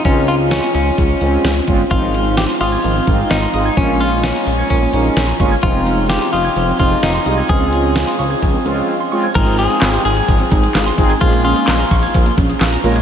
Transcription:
<<
  \new Staff \with { instrumentName = "Synth pluck" } { \time 4/4 \key aes \major \tempo 4 = 129 r1 | f16 c'16 ees'16 r16 f''16 c'''16 ees'''16 aes'''16 f16 c'16 ees'16 aes'16 f''16 c'''16 ees'''16 aes'''16 | f16 bes16 des'16 r16 f''16 bes''16 des'''16 aes'''16 f16 bes16 des'16 aes'16 f''16 bes''16 des'''16 aes'''16 | f16 c'16 ees'16 r16 f''16 c'''16 ees'''16 aes'''16 f16 c'16 ees'16 aes'16 f''16 c'''16 ees'''16 aes'''16 |
f16 c'16 des'16 r16 f''16 c'''16 des'''16 aes'''16 f16 c'16 des'16 aes'16 f''16 c'''16 des'''16 aes'''16 | f16 c'16 ees'16 aes'16 f''16 c'''16 ees'''16 aes'''16 f16 c'16 ees'16 aes'16 f''16 c'''16 r16 aes'''16 | f16 bes16 des'16 aes'16 f''16 bes''16 des'''16 aes'''16 f16 bes16 des'16 aes'16 f''16 bes''16 r16 aes'''16 | }
  \new Staff \with { instrumentName = "Clean electric guitar" } { \time 4/4 \key aes \major des'8 f'8 des'8 des'2 r8 | f'4 g'8 f'4. ees'4 | des'8 f'8 des'4 des'4. r8 | f'4 g'8 f'4 f'8 ees'4 |
aes'2 r2 | bes'8 aes'4 aes'2~ aes'8 | f'8 f'2 r4. | }
  \new Staff \with { instrumentName = "Analog polysynth" } { \time 4/4 \key aes \major <aes c' des' f'>4~ <aes c' des' f'>16 r4 r16 <aes c' des' f'>8 r8 <aes c' des' f'>8 | <aes c' ees' f'>4~ <aes c' ees' f'>16 r4 r16 <aes c' ees' f'>8 r8 <aes c' ees' f'>8 | <aes bes des' f'>4~ <aes bes des' f'>16 r4 r16 <aes bes des' ees'>8 r8 <aes bes des' f'>8 | <aes c' ees' f'>4~ <aes c' ees' f'>16 r4 r16 <aes c' ees' f'>8 r8 <aes c' ees' f'>8 |
<aes c' des' f'>4~ <aes c' des' f'>16 r4 r16 <aes c' des' f'>8 r8 <aes c' des' f'>8 | <aes c' ees' f' aes'>4~ <aes c' ees' f' aes'>16 r2 r16 <aes c' ees' f' aes'>8 | <aes bes des' f' aes'>4~ <aes bes des' f' aes'>16 r2 r16 <aes bes des' f' bes'>8 | }
  \new Staff \with { instrumentName = "Analog synth bass" } { \clef bass \time 4/4 \key aes \major des,4~ des,16 r16 des,8 des,8 des,8 des,8 g,,8 | aes,,4~ aes,,16 r16 aes,,8 aes,,8 aes,,8 aes,,8 aes,,8 | bes,,4~ bes,,16 r16 bes,,8 bes,,8 bes,,8 bes,,8 g,,8 | f,,4~ f,,16 r16 f,,8 f,,8 f,,8 f,,8 c,8 |
des,4~ des,16 r16 des,8 des,8 des,8 r4 | aes,,4 aes,,8 aes,,8 aes,,8 aes,,8 aes,,8 aes,,8 | bes,,4 bes,,8 bes,,8 bes,,8 bes,,8 bes,,8 bes,,8 | }
  \new DrumStaff \with { instrumentName = "Drums" } \drummode { \time 4/4 <hh bd>8 hh8 <hh sn>8 hh8 <hh bd>8 hh8 <hh sn>8 <hh bd>8 | <hh bd>8 hh8 <hh sn>8 hh8 hh8 <hh bd>8 <hh sn>8 hh8 | <hh bd>8 hh8 <hh sn>8 hh8 <hh bd>8 hh8 <hh sn>8 <hh bd>8 | <hh bd>8 hh8 <hh sn>8 hh8 hh8 <hh bd>8 <hh sn>8 hh8 |
<hh bd>8 hh8 <hh sn>8 hh8 <hh bd>8 hh8 r4 | <cymc hh bd>16 hh16 hh16 hh16 <hc hh sn>16 hh16 hh16 hh16 <hh bd>16 hh16 <hh bd>16 hh16 <hc hh sn>16 hh16 <hho bd>16 hh16 | <hh bd>16 hh16 hh16 hh16 <hc hh sn>16 hh16 <hh bd>16 hh16 <hh bd>16 hh16 <hh bd>16 hh16 <hc hh sn>16 hh16 hho16 hh16 | }
>>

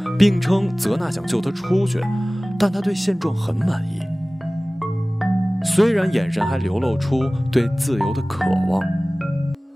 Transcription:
\new Staff \with { instrumentName = "Marimba" } { \clef bass \time 4/4 \key b \mixolydian \tempo 4 = 76 << { r2 r8 gis4 r8 | r2 r8 fis4 r8 | r2 r8 fis4 r8 | } \\ { b,8 fis8 e8 fis8 b,4 fis8 fis8 | a,8 e8 dis8 e8 a,4 e8 e8 | fis,8 cis8 b,8 cis8 fis,4 e8 cis8 | } >> }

